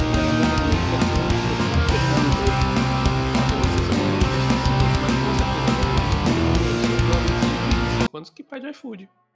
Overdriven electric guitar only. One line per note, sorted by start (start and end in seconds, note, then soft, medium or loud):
0.00 0.11 D#3 medium
0.00 0.12 A#3 medium
0.00 0.14 D#4 medium
0.13 0.43 D#3 medium
0.13 0.43 A#3 loud
0.13 0.42 D#4 loud
0.43 0.72 D#3 medium
0.43 0.72 A#3 loud
0.43 0.72 D#4 medium
0.72 0.99 F2 loud
0.72 0.99 C3 loud
0.72 0.97 F3 loud
0.99 1.29 F2 medium
0.99 1.28 C3 medium
0.99 1.28 F3 loud
1.29 1.59 A#2 loud
1.29 1.58 F3 loud
1.29 1.58 A#3 loud
1.59 1.88 A#2 medium
1.59 1.88 F3 medium
1.59 1.88 A#3 loud
1.89 2.17 C3 loud
1.89 2.16 G3 loud
1.89 2.16 C4 loud
2.17 2.45 C3 medium
2.17 2.46 G3 loud
2.17 2.46 C4 loud
2.46 2.77 C3 medium
2.46 2.76 G3 medium
2.46 2.75 C4 loud
2.76 3.04 C3 medium
2.76 3.05 G3 loud
2.76 3.06 C4 loud
3.05 3.35 C3 medium
3.05 3.34 G3 loud
3.05 3.33 C4 loud
3.34 3.63 C3 medium
3.34 3.63 G3 loud
3.34 3.63 C4 loud
3.64 3.92 F2 medium
3.64 3.93 C3 loud
3.64 3.93 F3 loud
3.94 4.22 G2 loud
3.94 4.22 D3 loud
3.94 4.24 G3 loud
4.23 4.52 C3 loud
4.23 4.51 G3 loud
4.23 4.50 C4 loud
4.51 4.80 C3 medium
4.51 4.81 G3 loud
4.51 4.82 C4 loud
4.81 5.11 C3 medium
4.81 5.11 G3 medium
4.81 5.09 C4 loud
5.10 5.39 C3 medium
5.10 5.40 G3 loud
5.10 5.41 C4 loud
5.40 5.69 C3 medium
5.40 5.68 G3 loud
5.40 5.68 C4 loud
5.69 5.97 C3 medium
5.69 5.97 G3 loud
5.69 5.97 C4 loud
5.97 6.25 G2 medium
5.97 6.26 D3 loud
5.97 6.26 G3 loud
6.26 6.54 E2 medium
6.26 6.55 B2 loud
6.26 6.55 E3 loud
6.56 6.85 A#2 loud
6.56 6.84 F3 loud
6.56 6.83 A#3 loud
6.83 7.10 A#2 medium
6.83 7.11 F3 medium
6.83 7.12 A#3 loud
7.12 7.42 A#2 medium
7.12 7.41 F3 medium
7.12 7.41 A#3 medium
7.41 7.69 A#2 medium
7.41 7.70 F3 loud
7.41 7.71 A#3 loud
7.70 8.00 A#2 loud
7.70 7.98 F3 loud
7.70 7.99 A#3 loud
7.99 8.06 A#2 medium
7.99 8.06 F3 loud
7.99 8.06 A#3 loud